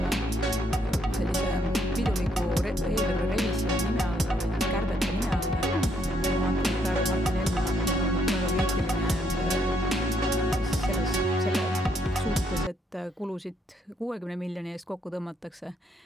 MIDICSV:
0, 0, Header, 1, 7, 480
1, 0, Start_track
1, 0, Key_signature, 3, "minor"
1, 0, Tempo, 408163
1, 1098, Time_signature, 4, 2, 24, 8
1, 14898, End_track
2, 0, Start_track
2, 0, Title_t, "Ambient pad"
2, 0, Program_c, 0, 92
2, 0, Note_on_c, 0, 61, 93
2, 0, Note_on_c, 0, 66, 74
2, 0, Note_on_c, 0, 73, 80
2, 7586, Note_on_c, 0, 78, 77
2, 7611, Note_off_c, 0, 73, 0
2, 14898, Note_off_c, 0, 61, 0
2, 14898, Note_off_c, 0, 66, 0
2, 14898, Note_off_c, 0, 78, 0
2, 14898, End_track
3, 0, Start_track
3, 0, Title_t, "Supersaw synth"
3, 0, Program_c, 1, 81
3, 6857, Note_on_c, 1, 66, 74
3, 6858, Note_on_c, 1, 61, 76
3, 6858, Note_on_c, 1, 73, 90
3, 14515, Note_off_c, 1, 73, 0
3, 14537, Note_on_c, 1, 69, 88
3, 14898, Note_off_c, 1, 61, 0
3, 14898, Note_off_c, 1, 66, 0
3, 14898, Note_off_c, 1, 69, 0
3, 14898, End_track
4, 0, Start_track
4, 0, Title_t, "Synth stab"
4, 0, Program_c, 2, 62
4, 500, Note_on_c, 2, 61, 104
4, 501, Note_on_c, 2, 66, 93
4, 501, Note_on_c, 2, 73, 112
4, 640, Note_off_c, 2, 61, 0
4, 640, Note_off_c, 2, 73, 0
4, 641, Note_off_c, 2, 66, 0
4, 1578, Note_on_c, 2, 61, 102
4, 1578, Note_on_c, 2, 66, 92
4, 1579, Note_on_c, 2, 73, 110
4, 1806, Note_off_c, 2, 61, 0
4, 1806, Note_off_c, 2, 66, 0
4, 1806, Note_off_c, 2, 73, 0
4, 3497, Note_on_c, 2, 61, 100
4, 3497, Note_on_c, 2, 66, 89
4, 3497, Note_on_c, 2, 73, 108
4, 3725, Note_off_c, 2, 61, 0
4, 3725, Note_off_c, 2, 66, 0
4, 3725, Note_off_c, 2, 73, 0
4, 4339, Note_on_c, 2, 61, 101
4, 4339, Note_on_c, 2, 66, 95
4, 4339, Note_on_c, 2, 73, 115
4, 4480, Note_off_c, 2, 61, 0
4, 4480, Note_off_c, 2, 66, 0
4, 4480, Note_off_c, 2, 73, 0
4, 5417, Note_on_c, 2, 61, 103
4, 5417, Note_on_c, 2, 66, 90
4, 5417, Note_on_c, 2, 73, 108
4, 5645, Note_off_c, 2, 61, 0
4, 5645, Note_off_c, 2, 66, 0
4, 5645, Note_off_c, 2, 73, 0
4, 6617, Note_on_c, 2, 66, 87
4, 6618, Note_on_c, 2, 61, 94
4, 6618, Note_on_c, 2, 73, 105
4, 6761, Note_off_c, 2, 66, 0
4, 6761, Note_off_c, 2, 73, 0
4, 6762, Note_off_c, 2, 61, 0
4, 7338, Note_on_c, 2, 61, 104
4, 7338, Note_on_c, 2, 66, 90
4, 7338, Note_on_c, 2, 73, 111
4, 7565, Note_off_c, 2, 66, 0
4, 7565, Note_off_c, 2, 73, 0
4, 7566, Note_off_c, 2, 61, 0
4, 8179, Note_on_c, 2, 61, 98
4, 8180, Note_on_c, 2, 66, 92
4, 8180, Note_on_c, 2, 73, 118
4, 8320, Note_off_c, 2, 61, 0
4, 8320, Note_off_c, 2, 66, 0
4, 8320, Note_off_c, 2, 73, 0
4, 9257, Note_on_c, 2, 66, 92
4, 9258, Note_on_c, 2, 61, 96
4, 9258, Note_on_c, 2, 73, 110
4, 9485, Note_off_c, 2, 61, 0
4, 9485, Note_off_c, 2, 66, 0
4, 9485, Note_off_c, 2, 73, 0
4, 10098, Note_on_c, 2, 61, 104
4, 10098, Note_on_c, 2, 73, 117
4, 10099, Note_on_c, 2, 66, 93
4, 10240, Note_off_c, 2, 61, 0
4, 10240, Note_off_c, 2, 66, 0
4, 10240, Note_off_c, 2, 73, 0
4, 11177, Note_on_c, 2, 66, 94
4, 11177, Note_on_c, 2, 73, 108
4, 11178, Note_on_c, 2, 61, 102
4, 11405, Note_off_c, 2, 61, 0
4, 11405, Note_off_c, 2, 66, 0
4, 11405, Note_off_c, 2, 73, 0
4, 12020, Note_on_c, 2, 61, 102
4, 12020, Note_on_c, 2, 66, 93
4, 12020, Note_on_c, 2, 73, 115
4, 12160, Note_off_c, 2, 61, 0
4, 12160, Note_off_c, 2, 66, 0
4, 12160, Note_off_c, 2, 73, 0
4, 13098, Note_on_c, 2, 61, 99
4, 13098, Note_on_c, 2, 66, 91
4, 13098, Note_on_c, 2, 73, 108
4, 13325, Note_off_c, 2, 61, 0
4, 13325, Note_off_c, 2, 66, 0
4, 13325, Note_off_c, 2, 73, 0
4, 14898, End_track
5, 0, Start_track
5, 0, Title_t, "Wobble bass"
5, 0, Program_c, 3, 39
5, 0, Note_on_c, 3, 30, 105
5, 120, Note_off_c, 3, 30, 0
5, 140, Note_on_c, 3, 33, 100
5, 600, Note_off_c, 3, 33, 0
5, 620, Note_on_c, 3, 33, 94
5, 1560, Note_off_c, 3, 33, 0
5, 1580, Note_on_c, 3, 30, 102
5, 1682, Note_off_c, 3, 30, 0
5, 1702, Note_on_c, 3, 30, 97
5, 2401, Note_off_c, 3, 30, 0
5, 2420, Note_on_c, 3, 31, 103
5, 2641, Note_off_c, 3, 31, 0
5, 2660, Note_on_c, 3, 33, 102
5, 2999, Note_off_c, 3, 33, 0
5, 3018, Note_on_c, 3, 30, 102
5, 3239, Note_off_c, 3, 30, 0
5, 3258, Note_on_c, 3, 28, 94
5, 3479, Note_off_c, 3, 28, 0
5, 3498, Note_on_c, 3, 30, 97
5, 3959, Note_off_c, 3, 30, 0
5, 3978, Note_on_c, 3, 33, 98
5, 4439, Note_off_c, 3, 33, 0
5, 4458, Note_on_c, 3, 33, 98
5, 5399, Note_off_c, 3, 33, 0
5, 5418, Note_on_c, 3, 30, 100
5, 5521, Note_off_c, 3, 30, 0
5, 5541, Note_on_c, 3, 30, 101
5, 6001, Note_off_c, 3, 30, 0
5, 6020, Note_on_c, 3, 30, 102
5, 6240, Note_off_c, 3, 30, 0
5, 6260, Note_on_c, 3, 30, 100
5, 6599, Note_off_c, 3, 30, 0
5, 6618, Note_on_c, 3, 42, 102
5, 6839, Note_off_c, 3, 42, 0
5, 6858, Note_on_c, 3, 30, 98
5, 7079, Note_off_c, 3, 30, 0
5, 7099, Note_on_c, 3, 28, 95
5, 7319, Note_off_c, 3, 28, 0
5, 7339, Note_on_c, 3, 30, 96
5, 7799, Note_off_c, 3, 30, 0
5, 7819, Note_on_c, 3, 33, 99
5, 8280, Note_off_c, 3, 33, 0
5, 8298, Note_on_c, 3, 33, 100
5, 9239, Note_off_c, 3, 33, 0
5, 9258, Note_on_c, 3, 30, 100
5, 9360, Note_off_c, 3, 30, 0
5, 9379, Note_on_c, 3, 30, 100
5, 10080, Note_off_c, 3, 30, 0
5, 10100, Note_on_c, 3, 31, 100
5, 10320, Note_off_c, 3, 31, 0
5, 10340, Note_on_c, 3, 33, 100
5, 10679, Note_off_c, 3, 33, 0
5, 10698, Note_on_c, 3, 30, 101
5, 10919, Note_off_c, 3, 30, 0
5, 10938, Note_on_c, 3, 28, 99
5, 11159, Note_off_c, 3, 28, 0
5, 11178, Note_on_c, 3, 30, 100
5, 11639, Note_off_c, 3, 30, 0
5, 11659, Note_on_c, 3, 33, 98
5, 12119, Note_off_c, 3, 33, 0
5, 12138, Note_on_c, 3, 33, 102
5, 13079, Note_off_c, 3, 33, 0
5, 13098, Note_on_c, 3, 30, 100
5, 13200, Note_off_c, 3, 30, 0
5, 13220, Note_on_c, 3, 42, 97
5, 13921, Note_off_c, 3, 42, 0
5, 13940, Note_on_c, 3, 30, 99
5, 14160, Note_off_c, 3, 30, 0
5, 14180, Note_on_c, 3, 42, 102
5, 14400, Note_off_c, 3, 42, 0
5, 14420, Note_on_c, 3, 28, 100
5, 14519, Note_off_c, 3, 28, 0
5, 14538, Note_on_c, 3, 30, 101
5, 14759, Note_off_c, 3, 30, 0
5, 14777, Note_on_c, 3, 28, 93
5, 14898, Note_off_c, 3, 28, 0
5, 14898, End_track
6, 0, Start_track
6, 0, Title_t, "Swell"
6, 0, Program_c, 4, 103
6, 5898, Note_on_c, 4, 60, 62
6, 6858, Note_off_c, 4, 60, 0
6, 14898, End_track
7, 0, Start_track
7, 0, Title_t, "Drums"
7, 139, Note_on_c, 9, 38, 118
7, 139, Note_on_c, 9, 42, 76
7, 256, Note_off_c, 9, 38, 0
7, 256, Note_off_c, 9, 42, 0
7, 378, Note_on_c, 9, 42, 52
7, 496, Note_off_c, 9, 42, 0
7, 618, Note_on_c, 9, 42, 77
7, 736, Note_off_c, 9, 42, 0
7, 858, Note_on_c, 9, 42, 53
7, 858, Note_on_c, 9, 77, 63
7, 859, Note_on_c, 9, 36, 66
7, 976, Note_off_c, 9, 36, 0
7, 976, Note_off_c, 9, 42, 0
7, 976, Note_off_c, 9, 77, 0
7, 1098, Note_on_c, 9, 42, 74
7, 1099, Note_on_c, 9, 36, 123
7, 1216, Note_off_c, 9, 36, 0
7, 1216, Note_off_c, 9, 42, 0
7, 1219, Note_on_c, 9, 77, 65
7, 1337, Note_off_c, 9, 77, 0
7, 1337, Note_on_c, 9, 42, 50
7, 1455, Note_off_c, 9, 42, 0
7, 1578, Note_on_c, 9, 42, 80
7, 1696, Note_off_c, 9, 42, 0
7, 2058, Note_on_c, 9, 38, 117
7, 2058, Note_on_c, 9, 42, 80
7, 2176, Note_off_c, 9, 38, 0
7, 2176, Note_off_c, 9, 42, 0
7, 2298, Note_on_c, 9, 42, 52
7, 2416, Note_off_c, 9, 42, 0
7, 2420, Note_on_c, 9, 36, 107
7, 2420, Note_on_c, 9, 77, 64
7, 2537, Note_off_c, 9, 77, 0
7, 2538, Note_off_c, 9, 36, 0
7, 2538, Note_on_c, 9, 42, 76
7, 2655, Note_off_c, 9, 42, 0
7, 2660, Note_on_c, 9, 36, 65
7, 2778, Note_off_c, 9, 36, 0
7, 2779, Note_on_c, 9, 42, 54
7, 2779, Note_on_c, 9, 77, 67
7, 2896, Note_off_c, 9, 42, 0
7, 2896, Note_off_c, 9, 77, 0
7, 3018, Note_on_c, 9, 36, 123
7, 3019, Note_on_c, 9, 42, 81
7, 3135, Note_off_c, 9, 36, 0
7, 3136, Note_off_c, 9, 42, 0
7, 3258, Note_on_c, 9, 42, 49
7, 3376, Note_off_c, 9, 42, 0
7, 3498, Note_on_c, 9, 42, 80
7, 3616, Note_off_c, 9, 42, 0
7, 3978, Note_on_c, 9, 38, 115
7, 3978, Note_on_c, 9, 42, 79
7, 4096, Note_off_c, 9, 38, 0
7, 4096, Note_off_c, 9, 42, 0
7, 4218, Note_on_c, 9, 42, 52
7, 4335, Note_off_c, 9, 42, 0
7, 4458, Note_on_c, 9, 42, 81
7, 4575, Note_off_c, 9, 42, 0
7, 4698, Note_on_c, 9, 36, 60
7, 4699, Note_on_c, 9, 42, 53
7, 4699, Note_on_c, 9, 77, 69
7, 4815, Note_off_c, 9, 36, 0
7, 4816, Note_off_c, 9, 42, 0
7, 4816, Note_off_c, 9, 77, 0
7, 4938, Note_on_c, 9, 36, 121
7, 4938, Note_on_c, 9, 42, 83
7, 5055, Note_off_c, 9, 36, 0
7, 5056, Note_off_c, 9, 42, 0
7, 5060, Note_on_c, 9, 77, 62
7, 5178, Note_off_c, 9, 77, 0
7, 5178, Note_on_c, 9, 42, 53
7, 5296, Note_off_c, 9, 42, 0
7, 5419, Note_on_c, 9, 38, 61
7, 5419, Note_on_c, 9, 42, 84
7, 5536, Note_off_c, 9, 38, 0
7, 5536, Note_off_c, 9, 42, 0
7, 5898, Note_on_c, 9, 38, 115
7, 5898, Note_on_c, 9, 42, 82
7, 6016, Note_off_c, 9, 38, 0
7, 6016, Note_off_c, 9, 42, 0
7, 6138, Note_on_c, 9, 42, 54
7, 6256, Note_off_c, 9, 42, 0
7, 6260, Note_on_c, 9, 36, 106
7, 6260, Note_on_c, 9, 77, 64
7, 6378, Note_off_c, 9, 36, 0
7, 6378, Note_off_c, 9, 77, 0
7, 6379, Note_on_c, 9, 42, 78
7, 6496, Note_off_c, 9, 42, 0
7, 6500, Note_on_c, 9, 36, 63
7, 6618, Note_off_c, 9, 36, 0
7, 6619, Note_on_c, 9, 42, 55
7, 6619, Note_on_c, 9, 48, 66
7, 6619, Note_on_c, 9, 77, 66
7, 6736, Note_off_c, 9, 42, 0
7, 6736, Note_off_c, 9, 48, 0
7, 6736, Note_off_c, 9, 77, 0
7, 6740, Note_on_c, 9, 47, 75
7, 6857, Note_off_c, 9, 47, 0
7, 6858, Note_on_c, 9, 36, 127
7, 6858, Note_on_c, 9, 42, 85
7, 6858, Note_on_c, 9, 51, 72
7, 6976, Note_off_c, 9, 36, 0
7, 6976, Note_off_c, 9, 42, 0
7, 6976, Note_off_c, 9, 51, 0
7, 7098, Note_on_c, 9, 42, 54
7, 7216, Note_off_c, 9, 42, 0
7, 7338, Note_on_c, 9, 42, 84
7, 7338, Note_on_c, 9, 51, 49
7, 7455, Note_off_c, 9, 42, 0
7, 7455, Note_off_c, 9, 51, 0
7, 7817, Note_on_c, 9, 38, 120
7, 7817, Note_on_c, 9, 42, 81
7, 7817, Note_on_c, 9, 51, 69
7, 7935, Note_off_c, 9, 38, 0
7, 7935, Note_off_c, 9, 42, 0
7, 7935, Note_off_c, 9, 51, 0
7, 8058, Note_on_c, 9, 42, 56
7, 8175, Note_off_c, 9, 42, 0
7, 8297, Note_on_c, 9, 42, 87
7, 8297, Note_on_c, 9, 51, 49
7, 8415, Note_off_c, 9, 42, 0
7, 8415, Note_off_c, 9, 51, 0
7, 8537, Note_on_c, 9, 42, 55
7, 8537, Note_on_c, 9, 77, 63
7, 8538, Note_on_c, 9, 36, 66
7, 8655, Note_off_c, 9, 36, 0
7, 8655, Note_off_c, 9, 42, 0
7, 8655, Note_off_c, 9, 77, 0
7, 8778, Note_on_c, 9, 36, 127
7, 8778, Note_on_c, 9, 42, 88
7, 8778, Note_on_c, 9, 51, 66
7, 8895, Note_off_c, 9, 36, 0
7, 8896, Note_off_c, 9, 42, 0
7, 8896, Note_off_c, 9, 51, 0
7, 8899, Note_on_c, 9, 77, 63
7, 9017, Note_off_c, 9, 77, 0
7, 9018, Note_on_c, 9, 42, 54
7, 9135, Note_off_c, 9, 42, 0
7, 9257, Note_on_c, 9, 42, 85
7, 9257, Note_on_c, 9, 51, 49
7, 9375, Note_off_c, 9, 42, 0
7, 9375, Note_off_c, 9, 51, 0
7, 9737, Note_on_c, 9, 38, 127
7, 9737, Note_on_c, 9, 42, 84
7, 9737, Note_on_c, 9, 51, 68
7, 9855, Note_off_c, 9, 38, 0
7, 9855, Note_off_c, 9, 42, 0
7, 9855, Note_off_c, 9, 51, 0
7, 9978, Note_on_c, 9, 42, 58
7, 10095, Note_off_c, 9, 42, 0
7, 10099, Note_on_c, 9, 36, 113
7, 10100, Note_on_c, 9, 77, 59
7, 10217, Note_off_c, 9, 36, 0
7, 10217, Note_off_c, 9, 77, 0
7, 10218, Note_on_c, 9, 42, 87
7, 10218, Note_on_c, 9, 51, 47
7, 10336, Note_off_c, 9, 42, 0
7, 10336, Note_off_c, 9, 51, 0
7, 10340, Note_on_c, 9, 36, 69
7, 10457, Note_off_c, 9, 36, 0
7, 10458, Note_on_c, 9, 42, 60
7, 10458, Note_on_c, 9, 77, 62
7, 10575, Note_off_c, 9, 42, 0
7, 10575, Note_off_c, 9, 77, 0
7, 10697, Note_on_c, 9, 36, 124
7, 10697, Note_on_c, 9, 42, 82
7, 10697, Note_on_c, 9, 51, 66
7, 10815, Note_off_c, 9, 36, 0
7, 10815, Note_off_c, 9, 42, 0
7, 10815, Note_off_c, 9, 51, 0
7, 10937, Note_on_c, 9, 42, 55
7, 11055, Note_off_c, 9, 42, 0
7, 11177, Note_on_c, 9, 42, 84
7, 11177, Note_on_c, 9, 51, 46
7, 11295, Note_off_c, 9, 42, 0
7, 11295, Note_off_c, 9, 51, 0
7, 11658, Note_on_c, 9, 38, 127
7, 11658, Note_on_c, 9, 42, 85
7, 11658, Note_on_c, 9, 51, 64
7, 11775, Note_off_c, 9, 38, 0
7, 11775, Note_off_c, 9, 42, 0
7, 11775, Note_off_c, 9, 51, 0
7, 11898, Note_on_c, 9, 42, 55
7, 12015, Note_off_c, 9, 42, 0
7, 12138, Note_on_c, 9, 42, 83
7, 12138, Note_on_c, 9, 51, 48
7, 12255, Note_off_c, 9, 42, 0
7, 12255, Note_off_c, 9, 51, 0
7, 12378, Note_on_c, 9, 36, 67
7, 12378, Note_on_c, 9, 42, 57
7, 12378, Note_on_c, 9, 77, 60
7, 12495, Note_off_c, 9, 36, 0
7, 12496, Note_off_c, 9, 42, 0
7, 12496, Note_off_c, 9, 77, 0
7, 12618, Note_on_c, 9, 36, 127
7, 12618, Note_on_c, 9, 42, 79
7, 12618, Note_on_c, 9, 51, 63
7, 12735, Note_off_c, 9, 36, 0
7, 12735, Note_off_c, 9, 42, 0
7, 12735, Note_off_c, 9, 51, 0
7, 12741, Note_on_c, 9, 77, 60
7, 12858, Note_off_c, 9, 77, 0
7, 12859, Note_on_c, 9, 42, 50
7, 12976, Note_off_c, 9, 42, 0
7, 13099, Note_on_c, 9, 42, 77
7, 13099, Note_on_c, 9, 51, 46
7, 13216, Note_off_c, 9, 42, 0
7, 13216, Note_off_c, 9, 51, 0
7, 13578, Note_on_c, 9, 38, 127
7, 13578, Note_on_c, 9, 42, 82
7, 13578, Note_on_c, 9, 51, 63
7, 13696, Note_off_c, 9, 38, 0
7, 13696, Note_off_c, 9, 42, 0
7, 13696, Note_off_c, 9, 51, 0
7, 13818, Note_on_c, 9, 42, 53
7, 13936, Note_off_c, 9, 42, 0
7, 13940, Note_on_c, 9, 36, 118
7, 13940, Note_on_c, 9, 77, 59
7, 14057, Note_off_c, 9, 36, 0
7, 14057, Note_off_c, 9, 77, 0
7, 14058, Note_on_c, 9, 42, 78
7, 14058, Note_on_c, 9, 51, 45
7, 14176, Note_off_c, 9, 42, 0
7, 14176, Note_off_c, 9, 51, 0
7, 14180, Note_on_c, 9, 36, 66
7, 14297, Note_off_c, 9, 36, 0
7, 14298, Note_on_c, 9, 42, 56
7, 14298, Note_on_c, 9, 77, 63
7, 14415, Note_off_c, 9, 42, 0
7, 14415, Note_off_c, 9, 77, 0
7, 14538, Note_on_c, 9, 36, 121
7, 14538, Note_on_c, 9, 42, 77
7, 14538, Note_on_c, 9, 51, 65
7, 14655, Note_off_c, 9, 36, 0
7, 14656, Note_off_c, 9, 42, 0
7, 14656, Note_off_c, 9, 51, 0
7, 14778, Note_on_c, 9, 42, 53
7, 14895, Note_off_c, 9, 42, 0
7, 14898, End_track
0, 0, End_of_file